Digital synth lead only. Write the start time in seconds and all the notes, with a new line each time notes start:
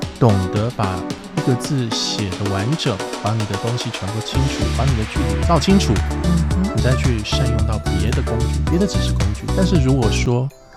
4.62 D5
5.43 E5
5.70 F#5
5.97 F#5
6.24 D5
6.65 E5
6.92 D5
7.32 E5
7.87 F#5
8.94 D5
9.75 E5
10.02 F#5